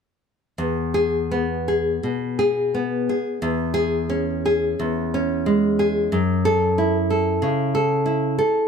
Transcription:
0.58 1.98 E2 medium
0.94 1.53 G#4 medium
1.31 2.38 B3 soft
1.68 2.38 G#4 soft
2.03 3.08 B2 soft
2.39 3.08 G#4 medium
2.74 3.42 B3 soft
3.09 3.43 G#4 soft
3.42 4.74 E2 medium
3.74 4.30 G#4 medium
4.10 5.11 C#4 soft
4.46 5.44 G#4 soft
4.79 6.07 E2 medium
5.14 6.12 C#4 soft
5.46 6.12 G#3 soft
5.79 6.11 G#4 medium
6.12 7.39 F#2 medium
6.45 6.96 A4 medium
6.78 7.76 E4 medium
7.10 7.73 A4 soft
7.42 8.39 C#3 medium
7.75 8.37 A4 medium
8.06 8.68 E4 medium
8.39 8.68 A4 medium

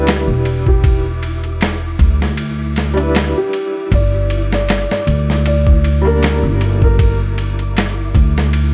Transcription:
0.00 0.29 D2 medium
0.00 2.90 G3 medium
0.00 2.92 D4 medium
0.00 2.93 E4 medium
0.00 8.74 E4 medium
0.00 0.59 G4 medium
0.00 2.95 B4 loud
0.00 8.74 D6 medium
0.07 snare loud
0.07 ride medium
0.28 1.96 E1 medium
0.45 ride medium
0.66 1.01 G4 medium
0.66 kick medium
0.84 kick medium
0.84 ride medium
1.23 ride medium
1.44 ride soft
1.61 snare loud
1.61 ride medium
1.99 3.32 D2 medium
1.99 kick medium
1.99 ride medium
2.22 snare medium
2.37 ride medium
2.76 snare soft
2.76 ride medium
2.94 3.88 G3 medium
2.94 3.89 D4 medium
2.94 ride soft
3.00 3.91 E4 medium
3.00 3.92 B4 loud
3.15 snare loud
3.15 ride medium
3.38 3.87 G4 medium
3.53 ride medium
3.92 4.85 G1 medium
3.92 4.46 D5 medium
3.92 kick loud
3.92 ride medium
4.30 ride medium
4.53 4.86 D5 medium
4.53 snare medium
4.69 snare loud
4.69 ride medium
4.91 5.41 D5 medium
4.91 snare medium
5.07 6.45 D2 medium
5.07 ride medium
5.30 snare soft
5.46 5.99 D5 medium
5.46 ride medium
5.67 kick medium
5.84 ride medium
6.02 8.74 G3 medium
6.02 8.74 A#3 medium
6.07 8.74 D4 medium
6.07 6.74 A#4 medium
6.11 8.74 A#4 loud
6.23 snare loud
6.23 ride medium
6.43 8.11 G1 medium
6.61 ride medium
6.82 7.17 A#4 medium
6.82 kick medium
6.99 kick loud
6.99 ride medium
7.38 ride medium
7.59 ride soft
7.77 snare loud
7.77 ride medium
8.15 8.74 D2 medium
8.15 kick medium
8.15 ride medium
8.38 snare medium
8.53 ride medium

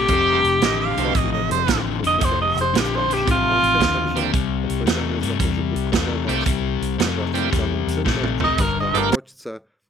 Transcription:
0.00 1.30 G4 medium
0.08 0.43 F1 loud
0.08 0.58 F2 medium
0.08 0.58 C3 medium
0.08 0.41 A3 medium
0.08 0.41 C4 medium
0.08 0.41 D#4 soft
0.08 0.41 F4 medium
0.08 0.41 G4 medium
0.08 kick loud
0.08 closed hi-hat medium
0.44 0.60 F1 medium
0.44 closed hi-hat medium
0.61 0.96 A1 medium
0.61 0.94 F2 medium
0.61 0.94 D3 medium
0.61 0.80 D#5 medium
0.61 snare loud
0.61 closed hi-hat medium
0.81 1.18 F5 medium
0.97 1.14 C2 medium
0.97 1.12 F2 medium
0.97 1.13 D3 medium
0.97 1.13 A3 medium
0.97 1.13 C4 medium
0.97 1.13 D#4 medium
0.97 1.13 F4 medium
0.97 1.14 G4 loud
0.97 closed hi-hat medium
1.14 1.49 A1 loud
1.14 1.64 F2 medium
1.14 1.64 C3 medium
1.14 kick loud
1.14 closed hi-hat medium
1.18 1.31 D#5 medium
1.32 1.49 D#5 medium
1.50 1.67 F1 medium
1.50 1.79 C5 medium
1.50 closed hi-hat medium
1.67 2.02 A1 medium
1.67 1.99 F2 medium
1.67 2.00 D3 medium
1.67 kick medium
1.67 snare loud
1.67 closed hi-hat medium
2.03 2.20 F1 medium
2.03 2.18 F2 medium
2.03 2.19 D3 medium
2.03 2.26 D#5 medium
2.03 closed hi-hat medium
2.20 2.56 F1 medium
2.20 2.70 F2 medium
2.20 2.70 C3 medium
2.20 kick loud
2.20 closed hi-hat medium
2.25 2.40 C5 medium
2.42 2.57 D#5 medium
2.56 2.73 F1 medium
2.56 closed hi-hat medium
2.61 2.80 C5 medium
2.73 3.25 A#1 medium
2.73 3.06 F2 medium
2.73 3.06 D3 loud
2.73 snare loud
2.73 closed hi-hat medium
2.78 2.97 G4 medium
2.95 3.15 C5 medium
3.08 3.24 F2 medium
3.08 3.25 D3 medium
3.08 closed hi-hat medium
3.13 3.29 G4 medium
3.26 3.62 A1 medium
3.26 3.76 F2 medium
3.26 3.76 C3 medium
3.26 kick loud
3.26 closed hi-hat medium
3.31 4.32 F4 loud
3.63 3.79 A1 medium
3.63 closed hi-hat medium
3.79 4.31 D#2 medium
3.79 4.11 F2 medium
3.79 4.12 D3 medium
3.79 kick medium
3.79 snare loud
3.79 closed hi-hat medium
4.15 4.31 F2 medium
4.15 4.31 D3 medium
4.15 4.31 A#3 medium
4.15 4.31 C4 medium
4.15 4.32 D4 medium
4.15 4.32 E4 medium
4.15 4.32 G4 medium
4.15 closed hi-hat medium
4.32 4.68 C2 medium
4.32 4.82 C3 medium
4.32 4.82 G3 medium
4.32 kick loud
4.32 closed hi-hat medium
4.69 4.86 C2 medium
4.69 closed hi-hat medium
4.86 5.21 E2 medium
4.86 5.18 C3 medium
4.86 5.18 A3 medium
4.86 snare loud
4.86 closed hi-hat medium
5.21 5.39 G2 medium
5.21 5.37 C3 medium
5.21 5.37 A3 medium
5.21 closed hi-hat medium
5.39 5.74 E2 loud
5.39 5.89 C3 medium
5.39 5.89 G3 medium
5.39 kick loud
5.39 closed hi-hat medium
5.75 5.92 C2 medium
5.75 closed hi-hat medium
5.92 6.27 E2 medium
5.92 6.24 C3 medium
5.92 6.24 A3 medium
5.92 kick medium
5.92 snare loud
5.92 closed hi-hat medium
6.27 6.45 C2 medium
6.27 6.43 C3 medium
6.27 6.44 A3 medium
6.27 6.44 A#3 medium
6.27 6.44 C4 medium
6.27 6.44 D4 medium
6.27 6.44 E4 medium
6.27 6.44 G4 medium
6.27 closed hi-hat medium
6.45 6.80 C2 medium
6.45 6.95 C3 medium
6.45 6.95 G3 loud
6.45 kick loud
6.45 closed hi-hat medium
6.81 6.98 C2 medium
6.81 closed hi-hat medium
6.98 7.50 F2 medium
6.98 7.31 C3 medium
6.98 7.31 A3 loud
6.98 snare loud
6.98 closed hi-hat medium
7.34 7.49 C3 medium
7.34 7.50 A3 medium
7.34 7.50 A#3 medium
7.34 7.50 C4 medium
7.34 7.50 D4 medium
7.34 7.50 E4 medium
7.34 7.50 G4 medium
7.34 closed hi-hat medium
7.51 7.86 E2 medium
7.51 8.01 C3 medium
7.51 8.01 G3 medium
7.51 kick loud
7.51 snare soft
7.51 closed hi-hat medium
7.87 8.04 E2 medium
7.87 closed hi-hat medium
8.05 8.57 A#1 medium
8.05 8.37 C3 medium
8.05 8.37 A3 medium
8.05 kick medium
8.05 snare medium
8.24 mid tom medium
8.40 8.56 C3 medium
8.40 8.56 A3 medium
8.40 floor tom medium
8.44 8.63 D#5 medium
8.58 8.93 G1 medium
8.58 9.08 G2 medium
8.58 9.09 D3 medium
8.58 8.77 A#4 medium
8.58 kick loud
8.58 closed hi-hat medium
8.80 9.00 D#5 medium
8.94 9.11 G1 medium
8.94 9.10 A3 medium
8.94 9.10 B3 medium
8.94 9.10 D4 medium
8.94 9.10 F4 medium
8.94 9.10 G4 medium
8.94 closed hi-hat medium
8.98 9.15 A#4 medium
9.12 9.15 G2 medium
9.12 9.15 E3 loud
9.12 closed hi-hat medium

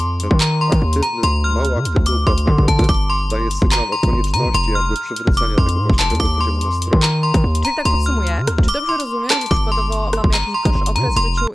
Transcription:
0.00 0.29 F2 loud
0.00 0.37 C6 medium
0.20 closed hi-hat medium
0.31 0.71 D#3 loud
0.31 kick medium
0.41 0.57 A#5 medium
0.41 clap loud
0.41 closed hi-hat medium
0.61 1.00 C6 medium
0.72 0.81 D#3 loud
0.72 kick loud
0.72 closed hi-hat medium
0.82 1.02 D#2 loud
0.93 closed hi-hat medium
1.03 1.19 A#5 medium
1.03 closed hi-hat medium
1.23 1.77 D2 loud
1.23 1.40 C6 loud
1.23 closed hi-hat medium
1.44 2.02 F6 medium
1.65 closed hi-hat medium
1.76 1.87 D3 loud
1.85 1.96 D2 loud
1.85 closed hi-hat medium
1.96 2.26 D2 loud
1.96 kick medium
2.06 2.23 D6 medium
2.06 closed hi-hat medium
2.27 2.47 D2 loud
2.27 2.66 C6 medium
2.27 kick medium
2.38 closed hi-hat medium
2.47 2.87 D3 loud
2.47 kick medium
2.58 kick medium
2.68 2.84 A5 medium
2.68 kick medium
2.68 closed hi-hat medium
2.79 kick medium
2.79 closed hi-hat medium
2.84 closed hi-hat medium
2.89 3.59 G1 loud
2.89 3.05 D6 loud
2.89 kick loud
2.89 closed hi-hat soft
2.94 closed hi-hat soft
3.10 3.68 C6 medium
3.30 closed hi-hat medium
3.51 closed hi-hat medium
3.62 3.82 G1 loud
3.62 kick medium
3.72 3.88 A#5 medium
3.72 clap loud
3.72 closed hi-hat medium
3.92 4.31 C6 medium
4.03 4.12 A#1 loud
4.03 kick loud
4.03 closed hi-hat medium
4.13 4.35 G1 loud
4.24 closed hi-hat medium
4.34 4.46 D3 medium
4.34 4.50 A#5 medium
4.34 closed hi-hat medium
4.45 4.54 G1 loud
4.54 4.94 F1 loud
4.54 4.71 C6 loud
4.54 closed hi-hat medium
4.75 5.34 F6 medium
4.96 closed hi-hat medium
5.16 closed hi-hat medium
5.27 5.57 F1 loud
5.27 kick medium
5.37 5.53 D6 medium
5.37 closed hi-hat medium
5.58 5.80 F2 loud
5.58 5.97 C6 medium
5.58 kick medium
5.69 closed hi-hat medium
5.79 5.89 A2 loud
5.90 6.12 F1 loud
5.90 kick medium
5.99 6.15 A5 medium
5.99 clap loud
5.99 closed hi-hat medium
6.10 6.19 F2 loud
6.10 closed hi-hat medium
6.15 closed hi-hat medium
6.20 6.63 D#2 loud
6.20 6.36 D6 loud
6.20 kick loud
6.20 closed hi-hat medium
6.25 closed hi-hat medium
6.41 6.99 C6 medium
6.61 6.91 F2 medium
6.61 closed hi-hat medium
6.82 closed hi-hat medium
6.93 7.33 D#3 loud
6.93 kick medium
7.03 7.19 A#5 medium
7.03 clap loud
7.03 closed hi-hat medium
7.23 7.62 C6 medium
7.34 7.43 D#3 loud
7.34 kick medium
7.34 closed hi-hat medium
7.44 7.64 D#2 loud
7.55 closed hi-hat medium
7.65 7.81 A#5 medium
7.65 closed hi-hat medium
7.85 8.39 D2 loud
7.85 8.02 C6 loud
7.85 closed hi-hat medium
8.06 8.64 F6 medium
8.27 closed hi-hat medium
8.38 8.49 D3 loud
8.47 8.58 D2 loud
8.47 cross-stick medium
8.47 closed hi-hat medium
8.58 8.68 D2 loud
8.58 kick medium
8.68 8.85 D6 medium
8.68 closed hi-hat medium
8.89 9.28 C6 medium
9.00 closed hi-hat medium
9.30 9.46 A5 medium
9.30 cross-stick medium
9.30 clap loud
9.30 closed hi-hat medium
9.41 closed hi-hat medium
9.46 closed hi-hat medium
9.51 10.21 G1 loud
9.51 9.67 D6 loud
9.51 kick loud
9.51 closed hi-hat soft
9.56 closed hi-hat soft
9.72 10.30 C6 medium
9.92 closed hi-hat medium
10.13 cross-stick medium
10.13 closed hi-hat medium
10.24 10.44 G1 loud
10.24 kick medium
10.34 10.50 A#5 medium
10.34 clap loud
10.34 closed hi-hat medium
10.54 10.93 C6 medium
10.65 10.75 A#1 loud
10.65 kick medium
10.65 closed hi-hat medium
10.75 10.97 G1 loud
10.86 closed hi-hat medium
10.96 11.08 D3 loud
10.96 11.12 A#5 medium
10.96 closed hi-hat medium
11.07 11.16 G1 loud
11.16 11.47 F1 loud
11.16 11.33 C6 loud
11.16 closed hi-hat medium
11.37 11.47 F6 medium

